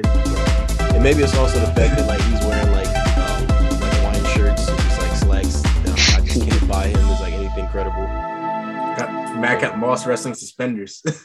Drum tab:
CC |----------------|----------------|----------------|----------------|
RD |x-x-x-x-x-x-x-x-|x-x-x-x-x-x-x-x-|x-x-x-x-x-x-x-x-|x-x-x-x-x-x-x-x-|
HH |xxoxxxoxxxoxxxox|xxoxxxoxxxoxxxox|xxoxxxoxxxoxxxox|xxoxxxoxxxoxxxox|
SH |xxxxxxxxxxxxxxxx|xxxxxxxxxxxxxxxx|xxxxxxxxxxxxxxxx|xxxxxxxxxxxxxxxx|
CP |----x-------x---|----x-------x---|----x-------x---|----x-------x---|
CG |-oo-------------|-oo----------o--|-oo-------------|-oo---o------o--|
BD |o---o---o---o---|o---o---o---o---|o---o---o---o---|o---o---o---o---|

CC |x---------------|----------------|
RD |----------------|----------------|
HH |----------------|----------------|
SH |----------------|----------------|
CP |----------------|----------------|
CG |----------------|----------------|
BD |o---------------|----------------|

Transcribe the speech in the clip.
knows you dry. And maybe it's also the fact that like he's wearing like um like Hawaiian shirts and just like slacks that I'm, I just can't buy him as like anything credible. Got Madcap Moss wrestling suspenders.